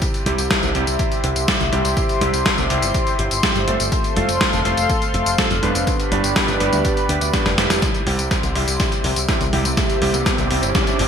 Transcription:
Already playing: C3 G3 C4 E4 G4
0.02 G4 C5 E5 C6, kick, closed hi-hat, tambourine
0.14 closed hi-hat, tambourine
0.26 C2 C3 G3 C4 E4 G4, closed hi-hat, high conga
0.38 C2, closed hi-hat, tambourine
0.50 kick, snare, closed hi-hat, tambourine
0.63 C2, closed hi-hat, tambourine
0.75 C2 C3 G3 C4 E4 G4, closed hi-hat
0.87 C2, closed hi-hat, tambourine
0.99 kick, closed hi-hat, tambourine
1.12 closed hi-hat, tambourine
1.24 C2 C3 G3 C4 E4 G4, closed hi-hat
1.36 C2, closed hi-hat, tambourine
1.48 C3 G3 C4 E4 G4, kick, snare, closed hi-hat, tambourine
1.60 C2, closed hi-hat, tambourine
1.72 C2 C3 G3 C4 E4 G4, closed hi-hat, high conga
1.84 C2, closed hi-hat, tambourine
1.97 kick, closed hi-hat, tambourine
2.09 closed hi-hat, tambourine
2.21 C2 C3 G3 C4 E4 G4, closed hi-hat, high conga
2.33 C2, closed hi-hat, tambourine
2.46 kick, snare, closed hi-hat, tambourine
2.58 C2, closed hi-hat, tambourine
2.70 C2 C3 G3 C4 E4 G4, closed hi-hat
2.82 G1, closed hi-hat, tambourine
2.94 kick, closed hi-hat, tambourine
3.07 closed hi-hat, tambourine
3.19 G1 C3 G3 C4 E4 G4, closed hi-hat
3.31 G1, closed hi-hat, tambourine
3.43 C3 G3 C4 E4 G4, kick, snare, closed hi-hat, tambourine
3.55 G1, closed hi-hat, tambourine
3.68 G1 A3 C4 F4 A4, closed hi-hat
3.80 G1, closed hi-hat, tambourine
3.92 A4 F5 C6, kick, closed hi-hat, tambourine
4.04 closed hi-hat, tambourine
4.16 F1 A3 C4 F4 A4, closed hi-hat, high conga
4.29 F1, closed hi-hat, tambourine
4.41 kick, snare, closed hi-hat, tambourine
4.53 F1, closed hi-hat, tambourine
4.65 F1 A3 C4 F4 A4, closed hi-hat
4.77 F1, closed hi-hat, tambourine
4.90 kick, closed hi-hat, tambourine
5.02 closed hi-hat, tambourine
5.14 F1 A3 C4 F4 A4, closed hi-hat
5.26 F1, closed hi-hat, tambourine
5.38 A3 C4 F4 A4, kick, snare, closed hi-hat, tambourine
5.50 F1, closed hi-hat, tambourine
5.63 F1 G2 B3 D4 G4 B4, closed hi-hat, high conga
5.75 F1, closed hi-hat, tambourine
5.87 G4 B4 D5 B5, kick, closed hi-hat, tambourine
6.00 closed hi-hat, tambourine
6.12 G1 G2 B3 D4 G4 B4, closed hi-hat, high conga
6.24 G1, closed hi-hat, tambourine
6.36 kick, snare, closed hi-hat, tambourine
6.48 G1, closed hi-hat, tambourine
6.60 G1 G2 B3 D4 G4 B4, closed hi-hat
6.72 D2, closed hi-hat, tambourine, high conga
6.85 kick, closed hi-hat, tambourine
6.97 closed hi-hat, tambourine
7.09 D2 G2 B3 D4 G4 B4, closed hi-hat
7.21 D2, closed hi-hat, tambourine
7.33 G2 B3 D4 G4 B4, kick, snare, closed hi-hat, tambourine
7.46 F1, snare, closed hi-hat, tambourine
7.58 F1 C3 G3 C4 E4 G4, snare, closed hi-hat
7.70 F1, snare, closed hi-hat, tambourine
7.82 G4 C5 E5 C6, kick, snare, closed hi-hat, tambourine, riser
7.94 closed hi-hat, tambourine
8.06 C2 C3 G3 C4 E4 G4, open hi-hat, high conga
8.19 C2, closed hi-hat, tambourine
8.31 kick, snare, closed hi-hat, tambourine
8.43 C2, closed hi-hat, tambourine
8.55 C2 C3 G3 C4 E4 G4, open hi-hat
8.67 C2, closed hi-hat, tambourine
8.80 kick, snare, closed hi-hat, tambourine
8.92 closed hi-hat, tambourine
9.04 C2 C3 G3 C4 E4 G4, open hi-hat
9.16 C2, closed hi-hat, tambourine
9.29 C3 G3 C4 E4 G4, kick, snare, closed hi-hat, tambourine
9.41 C2, closed hi-hat, tambourine
9.53 C2 C3 G3 C4 E4 G4, open hi-hat, high conga
9.65 C2, closed hi-hat, tambourine
9.77 D6, kick, snare, closed hi-hat, tambourine
9.90 closed hi-hat, tambourine
10.02 C2 C3 G3 C4 E4 G4, open hi-hat, high conga
10.14 C2, closed hi-hat, tambourine
10.26 kick, snare, closed hi-hat, tambourine
10.38 C2, closed hi-hat, tambourine
10.50 C2 C3 G3 C4 E4 G4, open hi-hat
10.63 G1, closed hi-hat, tambourine
10.75 kick, snare, closed hi-hat, tambourine
10.87 closed hi-hat, tambourine
10.99 G1 C3 G3 C4 E4 G4, open hi-hat

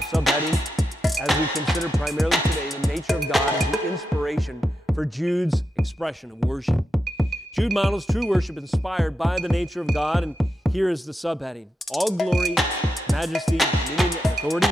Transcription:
0.02 open hi-hat, claves
0.14 kick, closed hi-hat
0.27 clap, closed hi-hat
0.47 closed hi-hat
0.53 kick, open hi-hat
0.66 closed hi-hat
0.79 kick, closed hi-hat
0.91 closed hi-hat
1.04 kick, closed hi-hat, cowbell
1.07 closed hi-hat
1.09 closed hi-hat
1.12 closed hi-hat
1.15 closed hi-hat, claves
1.26 closed hi-hat
1.30 kick, clap, closed hi-hat
1.56 closed hi-hat
1.68 kick, clap, claves
1.75 closed hi-hat
1.81 closed hi-hat
1.94 kick, closed hi-hat
2.07 open hi-hat, claves
2.20 kick, closed hi-hat
2.32 clap, closed hi-hat
2.45 kick, closed hi-hat
2.52 open hi-hat
2.71 closed hi-hat
2.84 kick, closed hi-hat
2.97 closed hi-hat
3.09 kick, cross-stick, closed hi-hat, cowbell, claves
3.22 closed hi-hat, claves
3.35 kick, cross-stick, clap, closed hi-hat
3.48 cross-stick, closed hi-hat, cowbell
3.51 cowbell
3.54 cowbell
3.57 kick, closed hi-hat, cowbell, claves
3.73 cross-stick, closed hi-hat, claves
4.12 kick, claves
4.38 kick
4.63 kick
4.89 kick
5.27 claves
5.53 kick
5.79 kick, claves
6.43 kick
6.68 kick
6.71 kick
6.73 kick
6.76 kick
6.79 kick
6.94 kick
7.07 claves
7.20 kick
7.32 claves
7.58 kick
7.71 claves
7.84 kick, claves
8.09 kick
8.22 claves
8.35 kick
8.73 kick
8.99 kick
9.25 kick
9.38 claves
9.50 kick
9.89 kick, claves
9.92 claves
9.95 claves
10.02 claves
10.05 claves
10.08 claves
10.11 kick, claves
10.40 kick
10.66 kick
11.81 closed hi-hat
11.88 closed hi-hat
11.94 closed hi-hat
12.00 closed hi-hat
12.07 closed hi-hat
12.20 cowbell
12.32 kick, claves
12.35 claves
12.38 claves
12.40 claves
12.43 closed hi-hat, claves
12.45 claves
12.58 kick, clap, closed hi-hat
12.71 open hi-hat
12.84 kick
12.97 closed hi-hat
13.09 kick, closed hi-hat
13.22 open hi-hat
13.35 cowbell, claves
13.48 kick, closed hi-hat
13.61 clap, closed hi-hat
13.73 kick
13.86 closed hi-hat
13.99 kick, clap, closed hi-hat, claves
14.12 closed hi-hat
14.25 kick, open hi-hat, cowbell
14.38 claves
14.50 closed hi-hat
14.63 kick, clap, closed hi-hat

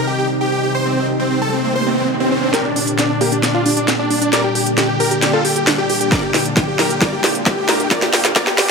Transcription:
Already playing: C3 D#3 G3 D#4 G4, riser
0.07 G4
0.18 G4
0.41 G4
0.52 G4
0.63 G4
0.75 C5
0.86 C4
0.97 C4
1.20 C4
1.31 C4
1.42 A4
1.53 C4
1.64 C4
1.76 C5
1.87 C4
1.98 C4
2.20 C4
2.31 C4
2.43 C4
2.54 A#2 D3 G3 D4 G4 A#4, snare, closed hi-hat, riser
2.65 D4
2.76 D4, open hi-hat
2.87 closed hi-hat
2.98 D4, snare, closed hi-hat
3.10 D4
3.21 A#3 G4, open hi-hat
3.32 D4, closed hi-hat
3.43 D4, snare, closed hi-hat
3.54 D4 F4
3.66 D4, open hi-hat
3.77 D4, closed hi-hat
3.88 snare, closed hi-hat
3.99 D4
4.10 D4, open hi-hat
4.21 D4, closed hi-hat
4.33 A#4 D5, snare, closed hi-hat
4.44 G4
4.55 G4, open hi-hat
4.66 closed hi-hat
4.77 G4, snare, closed hi-hat
4.89 G4
5.00 G4 A#4, open hi-hat
5.11 G4, closed hi-hat
5.22 G4, snare, closed hi-hat
5.33 F4 A4
5.45 G4, open hi-hat
5.56 G4, closed hi-hat
5.67 snare, closed hi-hat
5.78 G4
5.90 G4, open hi-hat
6.01 G4, closed hi-hat
6.12 F4 A#4 D5, kick, snare, closed hi-hat
6.23 G4
6.34 G4, snare, open hi-hat
6.46 closed hi-hat
6.57 G4, kick, snare, closed hi-hat
6.68 G4
6.79 G4 A#4, snare, open hi-hat
6.90 G4, closed hi-hat
7.01 A#4 D5, kick, snare, closed hi-hat
7.13 G4
7.24 G4, snare, open hi-hat
7.35 closed hi-hat
7.46 G4, kick, snare, closed hi-hat
7.57 G4
7.69 G4 A#4, snare, open hi-hat
7.80 G4, closed hi-hat
7.91 A#4 D5, kick, snare, closed hi-hat
8.02 G4, snare
8.13 G4, snare, open hi-hat
8.25 snare, closed hi-hat
8.36 A#4 D5, kick, snare, closed hi-hat
8.47 G4, snare
8.58 G4, snare, open hi-hat

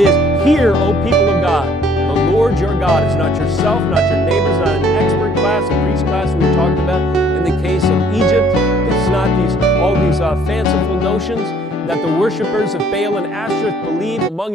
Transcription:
0.03 E1 E3 B3 D4 G4 D5
0.38 E3 B3 D4 G4
0.56 E1 B3 D4 G4
0.73 E3 B3 D4 G4
1.08 E1 E3 B3 D4 G4 D5
1.27 B3 D4 G4
1.48 A4
1.62 B3 D4 G4
1.81 E1 G4
1.97 B3 D4 G4
2.14 G1 E3 B3 D4 G4
2.32 B3 D4 G4
2.50 C#2 E3 B3 D4 G4
2.68 B3 D4 G4
2.86 F#1 F#2 C#3 E3 A3 C#4 F#4 E5
3.22 E3 A3 C#4 F#4
3.40 F#1 E3 A3 C#4 F#4
3.57 F#2 C#3 E3 A3 C#4 F#4
3.93 F#1 E3 A3 C#4 F#4 E5
4.10 E3 A3 C#4 F#4
4.31 B4
4.45 E3 A3 C#4 F#4
4.65 F#1 G4
4.81 E3 A3 C#4 F#4 A4
4.99 F#2 C#3 E3 A3 C#4 F#4
5.17 E3 A3 C#4 F#4
5.34 E3 A3 C#4 F#4 B4
5.51 E3 A3 C#4 F#4
5.70 D2 D3 F#3 A3 C#4 F#4
6.05 F#3 A3 C#4 F#4
6.22 D2 A3 C#4 F#4
6.40 D3 F#3 A3 C#4 F#4 A4
6.76 D2 F#3 A3 C#4 F#4
6.93 A3 C#4 F#4
7.15 F#4
7.29 A3 C#4 F#4
7.48 D2 G4
7.64 A3 C#4 F#4 A4
7.82 F#2 D3 F#3 A3 C#4 F#4
8.00 A3 C#4 F#4
8.18 F#1 F#3 A3 C#4 F#4 C#5
8.35 A3 C#4 F#4
8.53 B1 B2 F#3 A3 D4 F#4 B4
8.88 F#3 A3 D4 F#4 A4
9.06 B1 A3 D4 F#4
9.23 B2 F#3 A3 D4 F#4
9.58 B1 F#3 A3 D4 F#4
9.62 D5
9.75 A3 D4 F#4
9.94 D2 D3 F#3 A3 C#4 F#4
10.11 A3 F#4
10.31 D2
10.46 A3 C#4 F#4
10.64 D3 F#3 A3 C#4 F#4
10.82 A3 C#4 F#4
11.00 F#3 A3 C#4 F#4
11.18 A3 C#4 F#4
11.35 E3 B3 D4 G4
11.71 E3 B3 D4 G4
11.88 B3 D4 G4
11.92 A4
12.06 E3 B3 D4 G4
12.41 E3 B3 D4 G4 B4
12.59 B3 D4 G4
12.80 G4
12.93 B3 D4 G4
13.10 E3 B3 D4 G4
13.47 E3 B3 D4 G4
13.64 B3 D4 G4
13.82 E3 B3 D4 G4
14.17 F#2 C#3 E3 A3 C#4 F#4
14.21 F#4

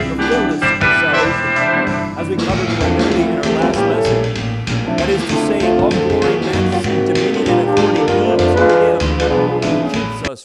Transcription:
0.00 C2 C3 E3 B3 D4, kick, open hi-hat
0.17 E3 B3 D4 G4, snare
0.31 C3 E3 G3 B3 D4, closed hi-hat
0.50 muted upright bass stroke, open hi-hat
0.61 G1 C3 E3 G3 D4 E4 C5, kick, open hi-hat
0.66 B3 D4
0.80 E3 G3 B3 D4 E4 B4, kick, ride
0.84 E4
0.95 C3 E3 B3 D4
1.11 C#2 B3 D4 E4 G4 B4 C5 D5 E5
1.23 E1 C3 E3 G3 B3 D4 E4 C5, kick, open hi-hat
1.28 D4
1.55 C3 E3 B3 D4 C5 E5 B5, closed hi-hat
1.75 E3 G3 B3 D4
1.87 G1 C3 E3 B3 D4, kick, open hi-hat
2.17 F#1 C3 E3 B3 D4
2.38 snare
2.48 A1 F2 E3 A3 C4, kick, crash
2.68 snare
2.78 E2 F2 E3 A3 C4 D4 F4, kick, hi-hat pedal, ride
2.83 C4
2.99 snare, ride
3.10 D2 F2 E3 F3 A3 C4 E4, kick, ride
3.15 C4
3.41 C2 F2 E3 A3 C4 G4, kick, hi-hat pedal, ride
3.45 A3 C4
3.61 E3 G3 A3 A#3 C4 C#4 E4 F4, ride
3.73 A1 A2 E3 G3 A#3 C#4 G4, kick, ride
3.78 C#4
3.91 G3 C#4 E4 A4
4.05 A#1 A2 G3 A#3 C#4, kick, hi-hat pedal, ride
4.24 ride
4.35 A1 A2 G3 A#3 C#4, kick, ride
4.67 A#1 A2 G3 A#3 C#4, kick, hi-hat pedal, ride
4.86 F3 A3 C4 D4 E4, muted upright bass stroke
4.97 D2 D3 A3 C4 F4, kick, ride
5.09 snare
5.19 snare
5.29 C#2 D3 A3 C4 D4 E4 F4, kick, hi-hat pedal, ride
5.60 C2 D3 A3 C4 D4 F4, kick, ride
5.79 kick
5.90 F2 D3 F3 A3 C4 D4 F4 A4, kick, hi-hat pedal, ride
6.10 kick, ride
6.21 D#2 D#3 F3 A#3 C#4 F#4 G#4, kick, ride
6.40 D#3 A#3 C#4 F#4, snare
6.53 F#2 D#3 A#3 C#4 F#4, kick, hi-hat pedal, ride
6.71 F#3 A#3 C#4 F4, ride
6.84 G#2 D#3 F#3 A#3 C4 F#4, kick, ride
7.15 G#2 C3 F#3 A#3 C4, kick, hi-hat pedal, ride
7.34 G3 A#3 C4 D4 F4, ride
7.45 A#2 G3 A#3 D4 F4, kick, ride
7.64 F3 A#3 D4 G4
7.76 G#2 A#2 G3 D4 F4, kick, hi-hat pedal, ride
7.95 F3 A#3 D4 A4, muted upright bass stroke, ride
8.06 G2 A#2 G3 D4 F4 A#4, kick, ride
8.24 G3 A3 A#3 C4 D4 F4 C5
8.29 F4
8.37 F2 A#2 G3 A3 D4 F4 C5, kick, hi-hat pedal, ride
8.54 G#3 D4 F4 B4, ride
8.69 E2 E3 G#3 D4 F4, kick, ride
9.00 D2 E3 G#3 D4 F4, kick, hi-hat pedal, ride
9.18 G#3 D4 F4 B4, ride
9.29 B1 E3 F3 G#3 B3 D4 F4 G#4, kick
9.48 F3 B3 D4 G#4
9.60 G#1 E3 G#3 B3 D4 E4, kick, hi-hat pedal, ride
9.64 F4
9.81 E3 A3 B3 C#4 G#4, muted upright bass stroke
9.93 A1 A3 C#4 G#4 B4, kick, ride
10.23 C#2 E3 G#3 B3 C#4, kick, hi-hat pedal, ride

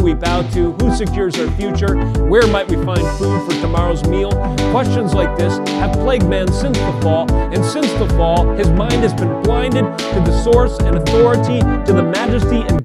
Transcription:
0.00 G1 B3 E4 G4
0.25 G1 B3 E4 G4, snare, closed hi-hat
0.39 mid tom
0.53 F#1 B3 E4 G4, closed hi-hat
0.80 E1 B3 E4 G4, kick, closed hi-hat
1.07 E1 B3 E4 F#4, closed hi-hat
1.33 B3 E4 G4, snare, closed hi-hat
1.47 E1
1.61 B3 E4 G4, closed hi-hat
1.74 E2
1.88 A1 C#4 E4 A4, kick, closed hi-hat
2.01 A2
2.15 A1 C#4 E4 A4, kick, closed hi-hat
2.42 A1 C#4 E4 A4, snare, closed hi-hat
2.69 F#1 C#4 E4 A4, closed hi-hat
2.82 mid tom
2.96 G1 D3 G3 B3 D4 G4 B4, kick, closed hi-hat, crash
3.23 G2 D4 G4 B4, closed hi-hat
3.50 D4 G4 B4, snare, closed hi-hat
3.64 G1
3.77 G1 D4 G4 B4, kick, closed hi-hat
4.04 G1 D4 G4 B4, kick, closed hi-hat
4.31 G1 D4 G4 B4, kick, closed hi-hat
4.44 mid tom
4.58 G1 D4 G4 B4, snare, closed hi-hat
4.72 mid tom
4.85 G2 D4 G4 B4, closed hi-hat
5.12 G1 D4 G4 B4, kick, closed hi-hat
5.39 G2 D4 G4 B4, closed hi-hat
5.66 D4 G4 B4, snare, closed hi-hat
5.80 G1
5.93 G1 D4 G4 A4, kick, closed hi-hat
6.20 G1 D4 G4 B4, kick, closed hi-hat
6.47 G1 D4 G4 B4, kick, closed hi-hat
6.61 mid tom
6.74 G1 D4 G4 B4, snare, closed hi-hat
6.88 mid tom
7.01 G2 D4 G4 B4, closed hi-hat
7.28 A1 E3 A3 C#4 E4 A4, kick, closed hi-hat
7.55 A2 C#4 E4 A4, closed hi-hat
7.82 C#4 E4 A4, snare, closed hi-hat
7.96 A1
8.09 A1 C#4 E4 A4, kick, closed hi-hat
8.36 A1 C#4 E4 A4, kick, closed hi-hat
8.64 A1 C#4 E4 A4, kick, closed hi-hat
8.77 mid tom
8.90 A1 C#4 E4 F#4, snare, closed hi-hat
9.04 mid tom
9.18 A2 C#4 E4 G4, closed hi-hat
9.45 A1 C#4 E4 A4, kick, closed hi-hat
9.72 A2 C#4 E4 A4, closed hi-hat
9.98 C#4 E4 A4, snare, closed hi-hat
10.12 A1
10.26 A1 C#4 E4 A4, kick, closed hi-hat
10.53 A1 C#4 E4 A4, kick, closed hi-hat
10.80 A1 C#4 E4 A4, kick, closed hi-hat
10.93 mid tom
11.06 A1 C#4 E4 A4, snare, closed hi-hat
11.20 mid tom
11.34 A2 C#4 E4 A4, closed hi-hat
11.47 mid tom
11.61 G1 G3 B3 D4 G4, kick, closed hi-hat
11.88 G2 B3 D4 G4, closed hi-hat
12.15 B3 D4 G4, snare, closed hi-hat
12.29 G1
12.42 G1 B3 D4 G4, kick, closed hi-hat
12.69 G1 B3 D4 G4, kick, closed hi-hat

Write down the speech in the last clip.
we bow to, who secures our future, where might we find food for tomorrow's meal. Questions like this have plagued man since the fall, and since the fall, his mind has been blinded to the source and authority, to the majesty and